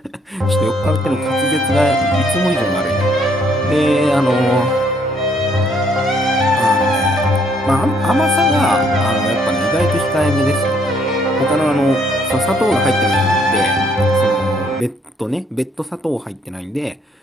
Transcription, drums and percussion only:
0.40 tabla na, tabla ge
0.83 tabla tin, tabla ge
1.05 tabla na
1.26 tabla na
1.69 tabla tin, tabla ge
1.90 tabla na
2.01 tabla ke
2.12 tabla na, tabla ge
2.55 tabla na
2.98 tabla tin, tabla ge
3.19 tabla na
3.41 tabla na, tabla ge
3.63 tabla ge
3.83 tabla tin
4.26 tabla tin
4.47 tabla na
4.68 tabla na
5.11 tabla tin
5.54 tabla na, tabla ge
5.96 tabla na
6.39 tabla tin, tabla ge
6.60 tabla na
6.81 tabla na, tabla ge
7.02 tabla ge
7.24 tabla na, tabla ge
7.66 tabla tin, tabla ge
7.87 tabla na
8.08 tabla na
8.51 tabla tin, tabla ge
8.73 tabla na
8.83 tabla ke
8.93 tabla na, tabla ge
9.36 tabla na
9.78 tabla tin, tabla ge
9.99 tabla na
10.21 tabla na, tabla ge
10.42 tabla ge
10.63 tabla tin
10.85 tabla na
11.05 tabla tin
11.25 tabla na
11.47 tabla na
11.68 tabla na
11.89 tabla tin
12.30 tabla na, tabla ge
12.72 tabla na
13.14 tabla tin, tabla ge
13.35 tabla na
13.56 tabla te
13.67 tabla te
13.77 tabla ke
13.87 tabla te
13.98 tabla na, tabla ge
14.39 tabla tin, tabla ge
14.60 tabla na

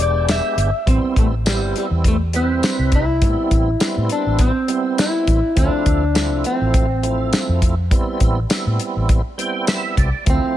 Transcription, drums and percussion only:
0.29 snare, closed hi-hat, tambourine
0.58 closed hi-hat
0.87 kick, closed hi-hat
1.16 kick, closed hi-hat
1.46 snare, closed hi-hat, tambourine
1.76 closed hi-hat
2.04 kick, closed hi-hat
2.33 closed hi-hat
2.63 snare, closed hi-hat, tambourine
2.92 kick, closed hi-hat
3.22 kick, closed hi-hat
3.51 kick, closed hi-hat
3.80 snare, closed hi-hat, tambourine
4.09 closed hi-hat
4.39 kick, closed hi-hat
4.68 closed hi-hat
4.98 snare, closed hi-hat, tambourine
5.27 kick, closed hi-hat
5.57 kick, closed hi-hat
5.86 kick, closed hi-hat
6.15 snare, closed hi-hat, tambourine
6.44 closed hi-hat
6.74 kick, closed hi-hat
7.03 closed hi-hat
7.33 snare, closed hi-hat, tambourine
7.62 kick, closed hi-hat
7.91 kick, closed hi-hat
8.20 kick, closed hi-hat
8.50 snare, closed hi-hat, tambourine
8.80 closed hi-hat
9.09 kick, closed hi-hat
9.39 closed hi-hat
9.67 snare, closed hi-hat, tambourine
9.97 kick, closed hi-hat
10.26 kick, closed hi-hat

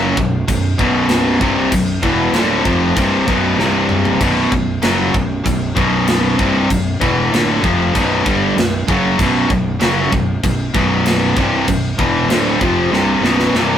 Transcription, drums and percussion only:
0.17 kick
0.48 kick, crash
0.79 kick
1.09 snare, crash
1.41 kick
1.72 kick, crash
2.03 kick
2.34 snare, crash
2.65 kick
2.97 kick, crash
3.28 kick
3.60 snare
3.89 mid tom
4.05 floor tom
4.21 kick, crash
4.52 kick
4.82 snare, crash
5.14 kick
5.46 kick, crash
5.77 kick
6.08 snare, crash
6.39 kick
6.70 kick, crash
7.01 kick
7.34 snare, crash
7.64 kick
7.95 kick, crash
8.26 kick
8.58 snare, crash
8.88 kick
9.19 kick, crash
9.50 kick
9.81 snare, crash
10.12 kick
10.44 kick, crash
10.74 kick
11.06 snare, crash
11.37 kick
11.68 kick, crash
11.99 kick
12.30 snare, crash
12.61 kick
12.94 snare
13.25 snare
13.40 snare
13.55 snare

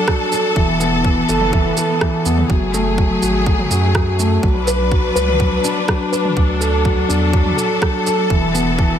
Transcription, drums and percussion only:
0.08 kick, cross-stick
0.32 shaker
0.56 kick
0.80 shaker
1.05 kick
1.29 shaker
1.41 mid tom
1.53 kick
1.77 shaker
2.01 kick, cross-stick
2.26 shaker
2.38 mid tom
2.50 kick
2.74 shaker
2.98 kick
3.22 shaker
3.46 kick
3.59 mid tom
3.71 shaker
3.95 kick, cross-stick
4.19 shaker
4.43 kick
4.68 shaker
4.92 kick
5.16 shaker
5.28 mid tom
5.40 kick
5.64 shaker
5.88 kick, cross-stick
6.13 shaker
6.25 mid tom
6.37 kick
6.61 shaker
6.85 kick
7.10 shaker
7.33 kick
7.46 mid tom
7.58 shaker
7.82 kick, cross-stick
8.07 shaker
8.30 kick
8.55 shaker
8.79 kick

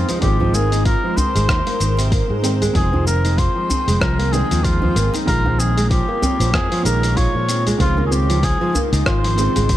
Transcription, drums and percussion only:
0.09 open hi-hat, djembe slap, shaker
0.22 kick, open hi-hat, shaker
0.40 djembe tone, djembe bass
0.54 shaker
0.72 open hi-hat, shaker
0.85 kick, open hi-hat, djembe tone, shaker
1.17 djembe slap, djembe bass, shaker
1.35 open hi-hat, djembe tone, shaker
1.49 kick, cross-stick, shaker
1.67 open hi-hat, djembe slap
1.80 open hi-hat, djembe slap, shaker
1.97 open hi-hat, djembe slap, shaker
2.12 kick, open hi-hat, shaker
2.44 open hi-hat, shaker
2.62 open hi-hat, djembe tone, shaker
2.75 kick, open hi-hat, shaker
2.93 djembe tone, djembe bass
3.07 shaker
3.25 open hi-hat, shaker
3.38 kick, open hi-hat, shaker
3.70 djembe slap, djembe bass, shaker
3.88 open hi-hat, djembe tone, shaker
4.01 kick, cross-stick, shaker
4.20 open hi-hat
4.33 open hi-hat, shaker
4.51 open hi-hat, djembe tone, shaker
4.64 kick, open hi-hat, shaker
4.82 djembe bass
4.96 open hi-hat, shaker
5.14 open hi-hat, djembe slap, shaker
5.28 kick, open hi-hat, shaker
5.46 djembe tone, djembe bass
5.60 shaker
5.78 open hi-hat, shaker
5.91 kick, open hi-hat, djembe tone, shaker
6.22 djembe slap, djembe bass, shaker
6.40 open hi-hat, djembe tone, shaker
6.54 kick, cross-stick, shaker
6.72 open hi-hat, djembe slap
6.85 open hi-hat, shaker
7.03 open hi-hat, djembe slap, shaker
7.17 kick, open hi-hat, shaker
7.49 open hi-hat, shaker
7.67 open hi-hat, djembe tone, shaker
7.80 kick, open hi-hat, shaker
7.97 djembe tone, djembe bass
8.12 shaker
8.30 open hi-hat, shaker
8.43 kick, open hi-hat, shaker
8.74 djembe slap, djembe bass, shaker
8.93 open hi-hat, djembe tone, shaker
9.06 kick, cross-stick, shaker
9.24 open hi-hat
9.38 open hi-hat, shaker
9.56 open hi-hat, djembe tone, shaker
9.69 kick, open hi-hat, shaker

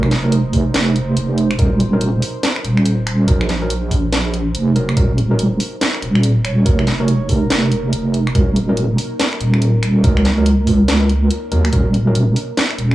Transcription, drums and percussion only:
0.03 finger snap
0.11 snare, closed hi-hat
0.32 closed hi-hat
0.53 kick, open hi-hat
0.74 snare, closed hi-hat
0.96 closed hi-hat
1.17 closed hi-hat
1.38 closed hi-hat
1.51 finger snap
1.59 kick, closed hi-hat
1.80 closed hi-hat
2.01 closed hi-hat
2.22 open hi-hat
2.43 snare, closed hi-hat
2.56 finger snap
2.65 closed hi-hat
2.77 finger snap
2.86 closed hi-hat
3.07 finger snap, closed hi-hat
3.28 kick, closed hi-hat
3.41 finger snap
3.49 snare, closed hi-hat
3.70 closed hi-hat
3.91 kick, open hi-hat
4.13 snare, closed hi-hat
4.34 closed hi-hat
4.55 closed hi-hat
4.76 closed hi-hat
4.89 finger snap
4.97 kick, closed hi-hat
5.18 closed hi-hat
5.39 closed hi-hat
5.60 open hi-hat
5.81 snare, closed hi-hat
5.95 finger snap
6.02 closed hi-hat
6.15 finger snap
6.23 closed hi-hat
6.45 finger snap, closed hi-hat
6.66 kick, closed hi-hat
6.79 finger snap
6.87 snare, closed hi-hat
7.08 closed hi-hat
7.29 kick, open hi-hat
7.50 snare, closed hi-hat
7.72 closed hi-hat
7.93 closed hi-hat
8.14 closed hi-hat
8.27 finger snap
8.35 kick, closed hi-hat
8.56 closed hi-hat
8.77 closed hi-hat
8.98 open hi-hat
9.20 snare, closed hi-hat
9.33 finger snap
9.41 closed hi-hat
9.54 finger snap
9.62 closed hi-hat
9.83 finger snap, closed hi-hat
10.04 kick, closed hi-hat
10.17 finger snap
10.25 snare, closed hi-hat
10.46 closed hi-hat
10.67 kick, open hi-hat
10.88 snare, closed hi-hat
11.09 closed hi-hat
11.31 closed hi-hat
11.52 closed hi-hat
11.65 finger snap
11.73 kick, closed hi-hat
11.94 closed hi-hat
12.15 closed hi-hat
12.36 open hi-hat
12.57 snare, closed hi-hat
12.71 finger snap
12.78 closed hi-hat

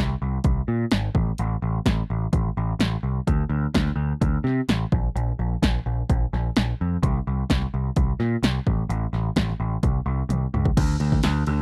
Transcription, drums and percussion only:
0.09 snare
0.44 kick, closed hi-hat
0.91 snare, closed hi-hat
1.15 kick
1.38 closed hi-hat
1.86 kick, snare, closed hi-hat
2.33 kick, closed hi-hat
2.80 snare, closed hi-hat
3.27 kick, closed hi-hat
3.74 kick, snare, closed hi-hat
3.87 snare
4.22 kick, closed hi-hat
4.47 snare
4.69 snare, closed hi-hat
4.92 kick
5.17 closed hi-hat
5.63 kick, snare, closed hi-hat
6.10 kick, closed hi-hat
6.34 snare
6.56 snare, closed hi-hat
7.03 kick, closed hi-hat
7.50 kick, snare, closed hi-hat
7.62 snare
7.96 kick, closed hi-hat
8.20 snare
8.43 snare, closed hi-hat
8.67 kick
8.90 closed hi-hat
9.14 snare
9.36 kick, snare, closed hi-hat
9.49 snare
9.83 kick, closed hi-hat
10.30 closed hi-hat, high tom
10.54 mid tom
10.65 kick
10.77 kick, crash, ride
11.00 ride
11.12 kick
11.23 snare, ride
11.47 ride

